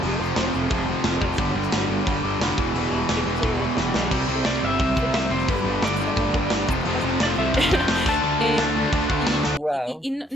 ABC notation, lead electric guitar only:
X:1
M:4/4
L:1/8
Q:1/4=175
K:Flyd
V:1 name="Lead electric guitar"
z8 | z8 | z8 | z2 d e3 e c |
B2 d4- d z | z2 d e f g2 a- | a6 z2 |]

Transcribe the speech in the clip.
Dios, que es una responsabilidad eh, que no se debe tomar a la ligera. Y para mí fue como, Sheila, estás hablando tú, ¿qué está pasando aquí? Em, y,